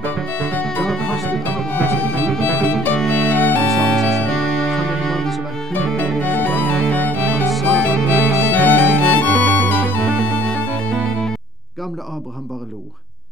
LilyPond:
<<
  \new Staff \with { instrumentName = "Violin" } { \time 6/8 \key d \major \tempo 4. = 85 d''8 e''8 fis''8 b''8 a''8 fis''8 | e''8 fis''8 g''8 e''8 e''8 e''8 | d''8 e''8 fis''8 a''4 e''8 | d''4. r4. |
d''8 e''8 fis''8 b''8 a''8 fis''8 | e''8 fis''8 g''8 e''8 e''8 e''8 | fis''8 g''8 a''8 cis'''4 b''8 | a''2~ a''8 r8 | }
  \new Staff \with { instrumentName = "Violin" } { \time 6/8 \key d \major fis'2. | g'2. | fis'4. g'4. | fis'4. fis'8 g'8 a'8 |
fis'16 a'16 fis'16 a'16 fis'16 a'16 fis'16 a'16 fis'16 a'16 fis'16 a'16 | g'16 a'16 g'16 a'16 g'16 a'16 g'16 a'16 g'16 a'16 g'16 a'16 | fis'16 a'16 fis'16 a'16 fis'16 a'16 g'16 b'16 g'16 b'16 g'16 b'16 | fis'16 a'16 fis'16 a'16 fis'16 a'16 e'16 a'16 e'16 a'16 e'16 a'16 | }
  \new Staff \with { instrumentName = "Viola" } { \time 6/8 \key d \major d16 fis16 r16 d16 fis16 a16 d16 fis16 a16 d16 fis16 a16 | e16 g16 r16 e16 g16 a16 e16 g16 a16 e16 g16 a16 | a4. cis'4. | d'2~ d'8 r8 |
fis16 a16 fis16 a16 fis16 a16 fis16 a16 fis16 a16 fis16 a16 | g16 a16 g16 a16 g16 a16 g16 a16 g16 a16 g16 a16 | fis16 a16 fis16 a16 fis16 a16 d'16 b16 d'16 b16 d'16 b16 | a16 d'16 a16 d'16 a16 d'16 cis'8 b8 a8 | }
  \new Staff \with { instrumentName = "Cello" } { \clef bass \time 6/8 \key d \major d16 d16 r16 d16 d16 d16 d16 d16 d16 d16 d16 d16 | cis16 cis16 r16 cis16 cis16 cis16 cis16 cis16 cis16 cis16 cis16 cis16 | d4. a,4. | d2~ d8 r8 |
d4~ d16 r16 d4~ d16 r16 | cis4~ cis16 r16 cis4~ cis16 r16 | d4~ d16 r16 g,4~ g,16 r16 | a,4~ a,16 r16 a,4~ a,16 r16 | }
>>